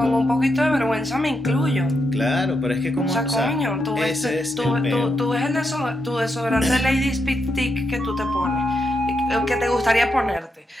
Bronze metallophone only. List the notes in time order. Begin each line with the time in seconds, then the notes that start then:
0.02 C4
0.72 D#4
1.45 C4
2.21 C4
3.00 C#4
3.80 D#4
4.66 C#4
5.56 D#4
6.50 C4
7.48 C#4
8.44 C4
9.42 G#4